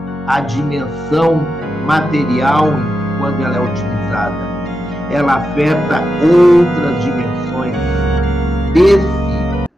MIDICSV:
0, 0, Header, 1, 2, 480
1, 0, Start_track
1, 0, Key_signature, 6, "major"
1, 0, Tempo, 1032702
1, 1705, Time_signature, 4, 2, 24, 8
1, 1706, Tempo, 1018676
1, 4529, End_track
2, 0, Start_track
2, 0, Title_t, "Pipe organ"
2, 0, Program_c, 0, 19
2, 0, Note_on_c, 0, 30, 63
2, 0, Note_on_c, 0, 42, 64
2, 0, Note_on_c, 0, 54, 54
2, 0, Note_on_c, 0, 58, 54
2, 0, Note_on_c, 0, 61, 50
2, 33, Note_on_c, 0, 66, 80
2, 132, Note_off_c, 0, 66, 0
2, 153, Note_on_c, 0, 68, 76
2, 253, Note_off_c, 0, 68, 0
2, 260, Note_off_c, 0, 61, 0
2, 270, Note_on_c, 0, 61, 67
2, 270, Note_on_c, 0, 70, 91
2, 272, Note_on_c, 0, 66, 74
2, 732, Note_off_c, 0, 54, 0
2, 733, Note_off_c, 0, 30, 0
2, 733, Note_off_c, 0, 42, 0
2, 733, Note_off_c, 0, 58, 0
2, 736, Note_off_c, 0, 61, 0
2, 737, Note_off_c, 0, 66, 0
2, 737, Note_off_c, 0, 70, 0
2, 750, Note_on_c, 0, 53, 49
2, 750, Note_on_c, 0, 71, 90
2, 751, Note_on_c, 0, 44, 64
2, 751, Note_on_c, 0, 56, 53
2, 752, Note_on_c, 0, 32, 59
2, 752, Note_on_c, 0, 65, 68
2, 753, Note_on_c, 0, 61, 51
2, 755, Note_on_c, 0, 68, 71
2, 1215, Note_off_c, 0, 71, 0
2, 1216, Note_off_c, 0, 65, 0
2, 1217, Note_off_c, 0, 68, 0
2, 1229, Note_on_c, 0, 73, 97
2, 1230, Note_on_c, 0, 65, 80
2, 1231, Note_on_c, 0, 68, 67
2, 1687, Note_off_c, 0, 44, 0
2, 1687, Note_off_c, 0, 53, 0
2, 1687, Note_off_c, 0, 56, 0
2, 1688, Note_off_c, 0, 32, 0
2, 1688, Note_off_c, 0, 61, 0
2, 1691, Note_off_c, 0, 65, 0
2, 1691, Note_off_c, 0, 73, 0
2, 1692, Note_off_c, 0, 68, 0
2, 1700, Note_on_c, 0, 54, 55
2, 1701, Note_on_c, 0, 75, 119
2, 1702, Note_on_c, 0, 34, 67
2, 1703, Note_on_c, 0, 61, 56
2, 1704, Note_on_c, 0, 46, 67
2, 2167, Note_off_c, 0, 75, 0
2, 2172, Note_on_c, 0, 77, 111
2, 2279, Note_off_c, 0, 77, 0
2, 2293, Note_on_c, 0, 75, 95
2, 2400, Note_off_c, 0, 75, 0
2, 2414, Note_on_c, 0, 73, 120
2, 2521, Note_off_c, 0, 73, 0
2, 2538, Note_on_c, 0, 75, 120
2, 2643, Note_off_c, 0, 54, 0
2, 2643, Note_off_c, 0, 75, 0
2, 2645, Note_off_c, 0, 34, 0
2, 2645, Note_off_c, 0, 46, 0
2, 2645, Note_off_c, 0, 61, 0
2, 2653, Note_on_c, 0, 54, 55
2, 2655, Note_on_c, 0, 44, 70
2, 2656, Note_on_c, 0, 32, 77
2, 2657, Note_on_c, 0, 51, 58
2, 2657, Note_on_c, 0, 59, 57
2, 2657, Note_on_c, 0, 68, 95
2, 2658, Note_on_c, 0, 77, 119
2, 2659, Note_on_c, 0, 71, 97
2, 3360, Note_off_c, 0, 68, 0
2, 3360, Note_off_c, 0, 77, 0
2, 3361, Note_off_c, 0, 71, 0
2, 3370, Note_on_c, 0, 75, 101
2, 3477, Note_off_c, 0, 75, 0
2, 3490, Note_on_c, 0, 77, 106
2, 3597, Note_off_c, 0, 77, 0
2, 3598, Note_off_c, 0, 54, 0
2, 3599, Note_off_c, 0, 32, 0
2, 3599, Note_off_c, 0, 44, 0
2, 3599, Note_off_c, 0, 59, 0
2, 3600, Note_off_c, 0, 51, 0
2, 3616, Note_on_c, 0, 54, 71
2, 3619, Note_on_c, 0, 49, 78
2, 3619, Note_on_c, 0, 58, 72
2, 3619, Note_on_c, 0, 78, 127
2, 3620, Note_on_c, 0, 37, 83
2, 3621, Note_on_c, 0, 25, 85
2, 3621, Note_on_c, 0, 70, 109
2, 3621, Note_on_c, 0, 73, 105
2, 3824, Note_off_c, 0, 78, 0
2, 3825, Note_off_c, 0, 70, 0
2, 3825, Note_off_c, 0, 73, 0
2, 3855, Note_on_c, 0, 77, 127
2, 4062, Note_off_c, 0, 77, 0
2, 4097, Note_on_c, 0, 75, 127
2, 4453, Note_off_c, 0, 75, 0
2, 4464, Note_on_c, 0, 71, 127
2, 4529, Note_off_c, 0, 25, 0
2, 4529, Note_off_c, 0, 37, 0
2, 4529, Note_off_c, 0, 49, 0
2, 4529, Note_off_c, 0, 54, 0
2, 4529, Note_off_c, 0, 58, 0
2, 4529, Note_off_c, 0, 71, 0
2, 4529, End_track
0, 0, End_of_file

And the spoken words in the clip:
a dimensão material em, quando ela é utilizada. Ela afeta outras dimensões desse